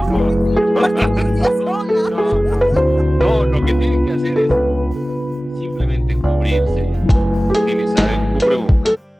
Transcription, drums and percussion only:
7.09 kick medium
7.09 closed hi-hat medium
7.54 closed hi-hat medium
7.97 finger snap medium
7.97 snare loud
7.97 closed hi-hat medium
8.40 closed hi-hat medium
8.69 kick medium
8.86 closed hi-hat medium

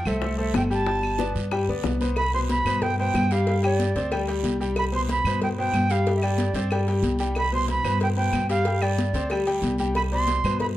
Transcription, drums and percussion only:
0.05 high conga soft
0.05 low conga medium
0.05 short guiro medium
0.05 claves medium
0.22 high bongo medium
0.22 high conga soft
0.22 low conga medium
0.22 long guiro medium
0.39 high conga soft
0.54 high bongo medium
0.54 low bongo medium
0.54 high conga medium
0.54 short guiro medium
0.54 claves medium
0.70 high conga soft
0.70 short guiro medium
0.86 high bongo medium
0.86 high conga soft
0.86 long guiro medium
1.02 high bongo soft
1.02 high conga soft
1.02 claves medium
1.18 high bongo medium
1.18 high conga medium
1.18 short guiro medium
1.35 high bongo soft
1.35 high conga soft
1.35 short guiro medium
1.51 high bongo medium
1.51 high conga soft
1.51 long guiro medium
1.51 claves medium
1.68 high conga soft
1.84 high bongo medium
1.84 low bongo medium
1.84 high conga medium
1.84 short guiro medium
2.01 high bongo soft
2.01 high conga medium
2.01 short guiro medium
2.16 cowbell loud
2.16 high conga soft
2.16 long guiro medium
2.16 claves medium
2.34 high conga soft
2.49 cowbell medium
2.49 high conga loud
2.49 short guiro medium
2.66 high conga soft
2.66 low conga medium
2.66 short guiro medium
2.66 claves medium
2.82 cowbell loud
2.82 high conga soft
2.82 low conga medium
2.82 long guiro medium
2.98 high conga soft
3.14 cowbell medium
3.14 high conga medium
3.14 short guiro medium
3.14 claves medium
3.31 cowbell medium
3.31 high conga soft
3.31 short guiro medium
3.47 cowbell loud
3.47 high conga soft
3.47 long guiro medium
3.63 cowbell medium
3.63 high conga soft
3.63 claves medium
3.80 cowbell medium
3.80 high conga loud
3.80 short guiro medium
3.95 cowbell medium
3.95 high conga soft
3.95 short guiro medium
4.12 cowbell loud
4.12 high conga soft
4.12 long guiro medium
4.12 claves medium
4.28 cowbell medium
4.28 high conga soft
4.44 cowbell medium
4.44 high conga medium
4.44 short guiro medium
4.61 short guiro medium
4.76 cowbell loud
4.76 high conga soft
4.76 long guiro medium
4.76 claves medium
4.93 high conga soft
5.09 cowbell medium
5.09 high conga loud
5.09 short guiro medium
5.25 high conga soft
5.25 low conga medium
5.25 short guiro medium
5.25 claves medium
5.42 cowbell loud
5.42 high conga soft
5.42 low conga medium
5.42 long guiro medium
5.58 high conga soft
5.74 cowbell medium
5.74 high conga medium
5.74 short guiro medium
5.74 claves medium
5.90 cowbell medium
5.90 short guiro medium
6.06 cowbell loud
6.06 high conga soft
6.06 long guiro medium
6.22 cowbell medium
6.22 high conga soft
6.22 claves medium
6.38 cowbell medium
6.38 high conga loud
6.38 short guiro medium
6.55 cowbell medium
6.55 short guiro medium
6.71 cowbell loud
6.71 high conga soft
6.71 long guiro medium
6.71 claves medium
6.88 cowbell medium
6.88 high conga soft
7.03 cowbell medium
7.03 high conga medium
7.03 short guiro medium
7.19 short guiro medium
7.35 cowbell loud
7.35 high conga soft
7.35 long guiro medium
7.35 claves medium
7.52 high conga soft
7.68 cowbell medium
7.68 high conga medium
7.68 short guiro medium
7.85 high conga soft
7.85 low conga medium
7.85 short guiro medium
7.85 claves medium
8.00 cowbell loud
8.00 high conga soft
8.00 long guiro medium
8.17 high conga soft
8.33 cowbell medium
8.33 high conga medium
8.33 short guiro medium
8.33 claves medium
8.49 cowbell medium
8.49 high conga soft
8.49 short guiro medium
8.65 cowbell loud
8.65 high conga soft
8.65 long guiro medium
8.82 cowbell medium
8.82 high conga soft
8.82 claves medium
8.98 cowbell medium
8.98 high conga loud
8.98 short guiro medium
9.14 cowbell medium
9.14 high conga soft
9.14 short guiro medium
9.30 cowbell loud
9.30 high conga soft
9.30 long guiro medium
9.30 claves medium
9.47 cowbell medium
9.47 high conga soft
9.62 cowbell medium
9.62 high conga medium
9.62 short guiro medium
9.78 high conga medium
9.78 short guiro medium
9.95 cowbell loud
9.95 high conga soft
9.95 long guiro medium
9.95 claves medium
10.12 high conga soft
10.27 cowbell medium
10.27 high conga loud
10.27 short guiro medium
10.44 high conga soft
10.44 low conga medium
10.44 short guiro medium
10.44 claves medium
10.60 cowbell loud
10.60 high conga soft
10.60 low conga medium
10.60 long guiro medium

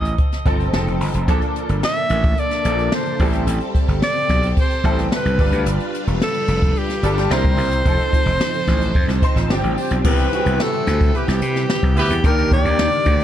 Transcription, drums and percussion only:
0.05 closed hi-hat medium
0.18 kick medium
0.18 closed hi-hat medium
0.32 snare soft
0.32 closed hi-hat medium
0.46 kick medium
0.46 closed hi-hat medium
0.60 closed hi-hat soft
0.73 snare loud
0.87 closed hi-hat soft
1.01 open hi-hat medium
1.14 closed hi-hat soft
1.28 kick loud
1.28 closed hi-hat loud
1.41 closed hi-hat soft
1.56 closed hi-hat medium
1.69 closed hi-hat medium
1.83 snare loud
1.96 closed hi-hat soft
2.09 closed hi-hat medium
2.24 kick loud
2.24 closed hi-hat soft
2.37 closed hi-hat medium
2.51 snare soft
2.51 closed hi-hat medium
2.65 closed hi-hat medium
2.79 closed hi-hat soft
2.92 snare loud
3.06 closed hi-hat soft
3.20 kick loud
3.20 open hi-hat medium
3.33 closed hi-hat medium
3.47 closed hi-hat loud
3.60 closed hi-hat soft
3.75 kick medium
3.75 closed hi-hat medium
3.88 closed hi-hat medium
4.02 snare loud
4.15 closed hi-hat soft
4.29 kick medium
4.29 snare soft
4.29 closed hi-hat medium
4.43 closed hi-hat medium
4.57 kick medium
4.57 closed hi-hat medium
4.71 closed hi-hat medium
4.84 kick medium
4.84 closed hi-hat medium
4.98 snare soft
4.98 closed hi-hat medium
5.12 snare loud
5.26 closed hi-hat soft
5.39 kick loud
5.39 open hi-hat medium
5.52 closed hi-hat medium
5.66 closed hi-hat loud
5.80 closed hi-hat soft
5.94 closed hi-hat medium
6.08 closed hi-hat medium
6.22 snare loud
6.34 closed hi-hat soft
6.48 closed hi-hat medium
6.62 kick loud
6.62 closed hi-hat medium
6.76 closed hi-hat medium
6.89 snare soft
6.89 closed hi-hat medium
7.03 closed hi-hat medium
7.18 snare soft
7.18 closed hi-hat medium
7.31 snare loud
7.45 kick medium
7.45 closed hi-hat medium
7.58 open hi-hat medium
7.71 closed hi-hat soft
7.86 kick loud
7.86 closed hi-hat loud
7.99 closed hi-hat medium
8.13 kick medium
8.13 closed hi-hat medium
8.27 closed hi-hat medium
8.41 snare loud
8.54 closed hi-hat soft
8.67 kick medium
8.67 snare soft
8.67 closed hi-hat medium
8.81 closed hi-hat medium
8.95 kick medium
8.95 closed hi-hat medium
9.09 snare soft
9.09 closed hi-hat medium
9.22 kick loud
9.22 closed hi-hat medium
9.37 snare soft
9.37 closed hi-hat medium
9.50 snare loud
9.64 closed hi-hat soft
9.78 open hi-hat medium
9.91 closed hi-hat soft
10.05 kick loud
10.05 crash loud
10.18 closed hi-hat medium
10.33 closed hi-hat medium
10.46 closed hi-hat medium
10.60 snare loud
10.73 closed hi-hat soft
10.87 snare soft
10.87 closed hi-hat medium
11.01 kick loud
11.01 closed hi-hat medium
11.15 closed hi-hat medium
11.28 snare soft
11.28 closed hi-hat medium
11.42 closed hi-hat medium
11.56 snare soft
11.56 closed hi-hat medium
11.70 snare loud
11.83 kick medium
11.83 closed hi-hat soft
11.97 open hi-hat medium
12.10 closed hi-hat soft
12.24 kick loud
12.24 closed hi-hat loud
12.38 closed hi-hat medium
12.52 kick medium
12.52 closed hi-hat medium
12.65 closed hi-hat medium
12.79 snare loud
12.92 closed hi-hat soft
13.06 kick medium
13.06 closed hi-hat medium
13.20 closed hi-hat medium

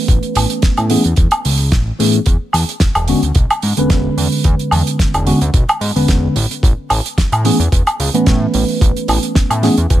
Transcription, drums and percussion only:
0.08 kick loud
0.08 closed hi-hat medium
0.23 closed hi-hat soft
0.35 open hi-hat loud
0.35 high woodblock medium
0.50 closed hi-hat medium
0.62 kick loud
0.62 snare loud
0.62 closed hi-hat medium
0.77 closed hi-hat soft
0.77 high woodblock medium
0.90 open hi-hat loud
1.04 closed hi-hat medium
1.16 kick loud
1.16 closed hi-hat medium
1.31 closed hi-hat medium
1.31 high woodblock medium
1.45 open hi-hat loud
1.57 open hi-hat medium
1.72 kick loud
1.72 snare loud
1.72 closed hi-hat medium
2.00 open hi-hat loud
2.13 closed hi-hat medium
2.26 kick loud
2.26 closed hi-hat medium
2.53 open hi-hat loud
2.53 high woodblock medium
2.69 closed hi-hat medium
2.80 kick loud
2.80 snare loud
2.80 closed hi-hat medium
2.95 closed hi-hat medium
2.95 high woodblock medium
3.08 open hi-hat loud
3.23 closed hi-hat medium
3.35 kick loud
3.35 closed hi-hat medium
3.50 closed hi-hat soft
3.50 high woodblock medium
3.62 open hi-hat loud
3.77 closed hi-hat medium
3.90 kick loud
3.90 snare loud
3.90 closed hi-hat medium
4.18 open hi-hat loud
4.32 open hi-hat medium
4.44 kick loud
4.44 closed hi-hat medium
4.59 closed hi-hat soft
4.71 open hi-hat medium
4.71 high woodblock medium
4.87 closed hi-hat medium
4.99 kick loud
4.99 snare loud
4.99 closed hi-hat medium
5.14 closed hi-hat soft
5.14 high woodblock medium
5.27 open hi-hat loud
5.41 closed hi-hat medium
5.54 kick loud
5.54 closed hi-hat medium
5.69 closed hi-hat soft
5.69 high woodblock medium
5.81 open hi-hat medium
5.96 open hi-hat medium
6.08 kick loud
6.08 snare loud
6.08 closed hi-hat medium
6.36 open hi-hat loud
6.51 closed hi-hat medium
6.63 kick loud
6.63 closed hi-hat medium
6.90 open hi-hat medium
6.90 high woodblock medium
7.06 closed hi-hat medium
7.18 kick loud
7.18 snare loud
7.18 closed hi-hat medium
7.32 closed hi-hat soft
7.32 high woodblock medium
7.45 open hi-hat loud
7.60 closed hi-hat medium
7.72 kick loud
7.72 closed hi-hat medium
7.87 closed hi-hat soft
7.87 high woodblock medium
8.00 open hi-hat loud
8.14 closed hi-hat medium
8.26 kick loud
8.26 snare loud
8.26 closed hi-hat medium
8.54 open hi-hat loud
8.68 open hi-hat medium
8.81 kick loud
8.81 closed hi-hat medium
8.97 closed hi-hat medium
9.08 open hi-hat loud
9.08 high woodblock soft
9.23 closed hi-hat medium
9.35 kick loud
9.35 snare loud
9.35 closed hi-hat medium
9.50 closed hi-hat medium
9.50 high woodblock medium
9.63 snare soft
9.63 open hi-hat medium
9.77 closed hi-hat medium
9.90 kick loud
9.90 closed hi-hat medium

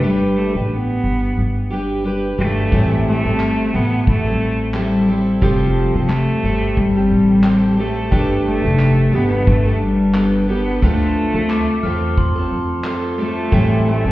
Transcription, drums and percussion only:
2.72 kick loud
3.40 clap medium
3.40 tambourine medium
4.07 kick medium
4.74 clap medium
4.74 tambourine medium
5.42 kick medium
6.10 clap medium
6.10 tambourine medium
6.77 kick medium
7.44 clap loud
7.44 tambourine medium
8.12 kick loud
8.79 clap medium
8.79 tambourine medium
9.47 kick medium
10.14 clap loud
10.14 tambourine medium
10.82 kick medium
11.50 clap medium
11.50 tambourine medium
12.18 kick medium
12.84 clap loud
12.84 tambourine medium
13.52 kick loud

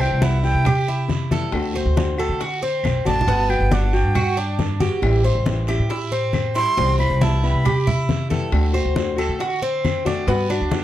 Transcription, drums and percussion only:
0.00 high bongo soft
0.00 high conga soft
0.00 claves medium
0.22 high bongo medium
0.22 high conga medium
0.22 short guiro medium
0.43 high bongo soft
0.43 high conga soft
0.43 short guiro medium
0.65 high bongo medium
0.65 high conga soft
0.65 low conga medium
0.65 long guiro medium
0.65 claves medium
0.88 high conga soft
1.08 high bongo soft
1.08 low bongo medium
1.08 high conga medium
1.08 short guiro medium
1.31 high bongo soft
1.31 high conga medium
1.31 short guiro medium
1.52 high bongo medium
1.52 high conga soft
1.52 long guiro medium
1.52 claves medium
1.74 high bongo soft
1.74 high conga soft
1.97 high bongo medium
1.97 high conga loud
1.97 short guiro medium
2.18 high bongo soft
2.18 high conga soft
2.18 short guiro medium
2.18 claves medium
2.40 high bongo medium
2.40 high conga soft
2.40 long guiro medium
2.63 high conga soft
2.84 high bongo soft
2.84 low bongo medium
2.84 high conga medium
2.84 short guiro medium
2.84 claves medium
3.06 high bongo soft
3.06 high conga medium
3.06 short guiro medium
3.21 low conga medium
3.28 high bongo medium
3.28 high conga soft
3.28 long guiro medium
3.50 high bongo soft
3.50 high conga soft
3.50 claves medium
3.71 high bongo medium
3.71 high conga loud
3.71 short guiro medium
3.93 high bongo soft
3.93 high conga soft
3.93 short guiro medium
4.15 high bongo medium
4.15 high conga soft
4.15 low conga medium
4.15 long guiro medium
4.15 claves medium
4.37 high conga soft
4.59 high bongo soft
4.59 low bongo medium
4.59 high conga medium
4.59 short guiro medium
4.80 high bongo soft
4.80 high conga medium
4.80 short guiro medium
5.02 high bongo medium
5.02 high conga soft
5.02 long guiro medium
5.02 claves medium
5.24 high bongo soft
5.24 high conga soft
5.46 high bongo medium
5.46 high conga loud
5.46 short guiro medium
5.67 high bongo soft
5.67 high conga soft
5.67 short guiro medium
5.67 claves medium
5.89 high bongo medium
5.89 high conga soft
5.89 long guiro medium
6.11 high conga soft
6.33 high bongo soft
6.33 low bongo medium
6.33 high conga medium
6.33 short guiro medium
6.33 claves medium
6.55 high bongo soft
6.55 short guiro medium
6.77 high bongo medium
6.77 high conga soft
6.77 long guiro medium
6.99 high bongo soft
6.99 high conga soft
6.99 claves medium
7.22 high bongo medium
7.22 high conga medium
7.22 short guiro medium
7.44 high bongo soft
7.44 high conga soft
7.44 short guiro medium
7.65 high bongo medium
7.65 high conga soft
7.65 low conga medium
7.65 long guiro medium
7.65 claves medium
7.88 high conga soft
7.88 low conga medium
8.09 high bongo soft
8.09 low bongo medium
8.09 high conga medium
8.09 short guiro medium
8.31 high bongo soft
8.31 high conga medium
8.31 short guiro medium
8.52 high bongo medium
8.52 high conga soft
8.52 long guiro medium
8.52 claves medium
8.74 high bongo soft
8.74 high conga soft
8.96 high bongo medium
8.96 high conga medium
8.96 short guiro medium
9.18 high bongo soft
9.18 high conga soft
9.18 short guiro medium
9.18 claves medium
9.40 high bongo medium
9.40 high conga soft
9.40 long guiro medium
9.62 high conga soft
9.84 high bongo soft
9.84 low bongo medium
9.84 high conga medium
9.84 short guiro medium
9.84 claves medium
10.06 high bongo soft
10.06 high conga medium
10.06 short guiro medium
10.28 high bongo medium
10.28 high conga soft
10.28 long guiro medium
10.50 high bongo soft
10.50 high conga soft
10.50 claves medium
10.71 high bongo medium
10.71 high conga loud
10.71 short guiro medium

